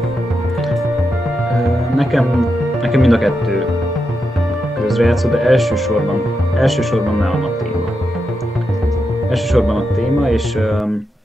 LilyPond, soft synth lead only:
\new Staff \with { instrumentName = "Soft synth lead" } { \time 4/4 \key bes \major \tempo 4 = 111 c''16 bes'8. d''4 f''4. r8 | bes'4 d''4 a'4. r8 | d''8. c''16 bes'8 d''8 d''8 c''8 bes'8. r16 | d''4 c''8 bes'8 a'4 r4 |
bes'4 d''4 bes'4. r8 | }